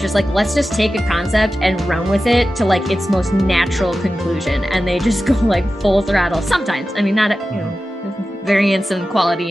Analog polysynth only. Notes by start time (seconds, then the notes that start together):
Already playing: D4 F4 A4
2.32 C4 F4 A5
4.47 D4 G4 A#4
6.61 C4 E4 A4
8.75 D4 F4 A4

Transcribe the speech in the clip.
just like, let's just take a concept and run with it to like its most natural conclusion. And they just go like full throttle sometimes. I mean, not, mm-hmm. know, variance in quality